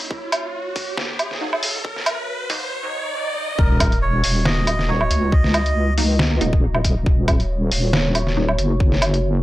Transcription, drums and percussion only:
0.11 kick
0.32 closed hi-hat, low woodblock
0.76 kick, open hi-hat
0.98 snare
1.19 closed hi-hat, low woodblock
1.31 snare
1.53 low woodblock
1.63 open hi-hat
1.85 kick
1.96 snare
2.06 closed hi-hat, low woodblock
2.50 kick, open hi-hat
3.59 kick
3.80 kick, closed hi-hat, low woodblock
3.92 closed hi-hat
4.24 open hi-hat
4.46 snare
4.67 closed hi-hat, low woodblock
4.79 snare
5.01 low woodblock
5.11 closed hi-hat
5.32 kick
5.44 snare
5.54 closed hi-hat, low woodblock
5.66 closed hi-hat
5.98 open hi-hat
6.19 snare
6.41 closed hi-hat
6.53 kick
6.75 low woodblock
6.84 kick, closed hi-hat
7.06 kick
7.28 kick, closed hi-hat, low woodblock
7.40 closed hi-hat
7.72 open hi-hat
7.93 snare
8.15 closed hi-hat, low woodblock
8.27 snare
8.49 low woodblock
8.59 closed hi-hat
8.80 kick
8.92 snare
9.02 closed hi-hat, low woodblock
9.14 closed hi-hat

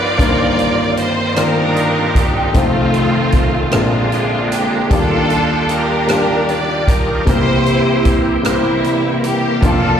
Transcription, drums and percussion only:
0.19 kick, closed hi-hat
0.59 closed hi-hat
0.97 closed hi-hat
1.36 cross-stick, closed hi-hat
1.76 closed hi-hat
2.15 kick, closed hi-hat
2.54 kick, closed hi-hat
2.94 closed hi-hat
3.32 kick, closed hi-hat
3.71 cross-stick, closed hi-hat
4.12 closed hi-hat
4.52 closed hi-hat
4.91 kick, closed hi-hat
5.30 closed hi-hat
5.69 closed hi-hat
6.08 cross-stick, closed hi-hat
6.49 closed hi-hat
6.88 kick, closed hi-hat
7.27 kick, closed hi-hat
7.66 closed hi-hat
8.05 kick, closed hi-hat
8.45 cross-stick, closed hi-hat
8.84 closed hi-hat
9.24 closed hi-hat
9.62 kick, closed hi-hat

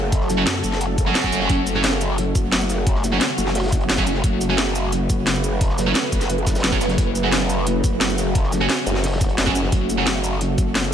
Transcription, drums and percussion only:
0.04 cross-stick
0.12 kick, closed hi-hat
0.21 snare
0.29 snare, closed hi-hat, shaker
0.38 cross-stick, snare
0.46 snare, closed hi-hat
0.63 closed hi-hat, shaker
0.72 snare
0.81 closed hi-hat
0.98 kick, closed hi-hat, shaker
1.07 closed hi-hat
1.14 snare, closed hi-hat
1.24 kick, cross-stick, shaker
1.32 closed hi-hat, shaker
1.40 snare
1.49 kick, closed hi-hat
1.66 closed hi-hat, shaker
1.74 cross-stick, snare
1.84 snare, closed hi-hat
1.92 snare
2.01 closed hi-hat, shaker
2.18 closed hi-hat
2.35 kick, closed hi-hat, shaker
2.52 snare, closed hi-hat
2.61 snare, shaker
2.69 snare, closed hi-hat, shaker
2.78 cross-stick
2.87 kick, closed hi-hat
2.95 snare
3.04 snare, closed hi-hat, shaker
3.12 cross-stick, snare
3.21 snare, closed hi-hat
3.38 closed hi-hat, shaker
3.47 snare
3.55 snare, closed hi-hat
3.59 snare, closed hi-hat
3.63 snare, closed hi-hat
3.68 snare, closed hi-hat
3.72 kick, closed hi-hat, shaker
3.80 closed hi-hat
3.89 snare, closed hi-hat
3.98 kick, cross-stick, shaker
4.07 closed hi-hat, shaker
4.15 snare
4.23 kick, closed hi-hat
4.41 closed hi-hat, shaker
4.49 cross-stick, snare
4.58 snare, closed hi-hat
4.67 snare
4.75 closed hi-hat, shaker
4.92 closed hi-hat
5.09 kick, closed hi-hat, shaker
5.27 snare, closed hi-hat
5.35 snare, shaker
5.44 closed hi-hat, shaker
5.52 cross-stick
5.61 kick, closed hi-hat
5.70 snare
5.78 snare, closed hi-hat, shaker
5.87 cross-stick, snare
5.94 snare, closed hi-hat
6.12 kick, closed hi-hat, shaker
6.21 snare, closed hi-hat, shaker
6.29 closed hi-hat
6.38 closed hi-hat
6.47 kick, snare, closed hi-hat, shaker
6.55 snare, closed hi-hat, shaker
6.59 snare, closed hi-hat
6.64 snare, closed hi-hat
6.72 kick, cross-stick, shaker
6.81 snare, closed hi-hat, shaker
6.89 snare, closed hi-hat
6.98 kick, closed hi-hat
7.15 closed hi-hat, shaker
7.24 cross-stick, snare
7.32 snare, closed hi-hat
7.41 snare
7.49 closed hi-hat, shaker
7.66 closed hi-hat
7.84 kick, closed hi-hat, shaker
8.00 snare, closed hi-hat
8.09 snare, shaker
8.18 snare, closed hi-hat, shaker
8.27 cross-stick
8.35 kick, closed hi-hat
8.44 snare
8.52 snare, closed hi-hat, shaker
8.61 cross-stick, snare
8.69 snare, closed hi-hat
8.86 closed hi-hat, shaker
8.95 snare
9.04 snare, closed hi-hat
9.07 snare, closed hi-hat
9.12 snare, closed hi-hat
9.16 snare, closed hi-hat
9.21 kick, closed hi-hat, shaker
9.29 closed hi-hat
9.38 snare, closed hi-hat
9.47 kick, cross-stick, shaker
9.55 closed hi-hat, shaker
9.63 snare
9.72 kick, closed hi-hat
9.89 closed hi-hat, shaker
9.98 cross-stick, snare
10.07 snare, closed hi-hat
10.15 snare
10.24 closed hi-hat, shaker
10.41 closed hi-hat
10.58 kick, closed hi-hat, shaker
10.75 snare, closed hi-hat
10.84 snare, shaker

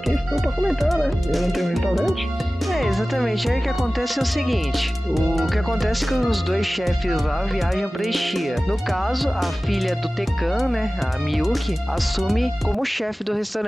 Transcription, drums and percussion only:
0.06 kick, closed hi-hat
0.38 kick, closed hi-hat
0.70 cross-stick
0.81 kick, closed hi-hat
0.91 closed hi-hat
1.12 kick
1.23 closed hi-hat
1.34 snare, closed hi-hat
1.39 closed hi-hat
1.44 closed hi-hat
1.50 closed hi-hat
1.55 cross-stick, snare, closed hi-hat
1.76 kick, closed hi-hat
1.98 closed hi-hat
2.08 kick, closed hi-hat
2.40 kick, cross-stick, closed hi-hat
2.61 snare, closed hi-hat
2.83 kick
2.93 closed hi-hat
3.46 kick, closed hi-hat
3.78 kick, closed hi-hat
4.10 cross-stick
4.21 kick, closed hi-hat
4.32 closed hi-hat
4.53 kick
4.64 closed hi-hat
4.74 snare, closed hi-hat
4.81 closed hi-hat
4.88 closed hi-hat
4.95 closed hi-hat
5.17 kick, closed hi-hat
5.38 closed hi-hat
5.49 kick, closed hi-hat
5.81 kick, cross-stick, closed hi-hat
6.02 snare, closed hi-hat
6.23 kick
6.34 closed hi-hat
6.87 kick, closed hi-hat
7.19 kick, closed hi-hat
7.51 cross-stick
7.61 kick, closed hi-hat
7.72 closed hi-hat
8.04 closed hi-hat
8.15 snare, closed hi-hat
8.20 closed hi-hat
8.25 closed hi-hat
8.31 closed hi-hat
8.36 cross-stick, snare, closed hi-hat
8.57 kick, closed hi-hat
8.79 closed hi-hat
8.89 kick, closed hi-hat
9.21 kick, closed hi-hat
9.42 snare, closed hi-hat
9.63 kick
9.74 closed hi-hat
9.81 closed hi-hat
9.88 closed hi-hat
10.27 kick, closed hi-hat
10.59 closed hi-hat
11.02 kick, closed hi-hat
11.12 closed hi-hat
11.34 kick
11.44 closed hi-hat
11.55 snare, closed hi-hat
11.62 closed hi-hat
11.69 closed hi-hat
11.76 closed hi-hat
11.98 kick, closed hi-hat
12.19 closed hi-hat
12.29 kick, closed hi-hat
12.61 kick, closed hi-hat

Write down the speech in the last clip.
Quem estou pra comentar, né? Eu não tenho um restaurante. É, exatamente. Aí o que acontece é o seguinte: o que acontece é que os dois chefes lá viajam pra Ishia. No caso, a filha do Tekan, né, a Miyuki, assume como chefe do restaurante,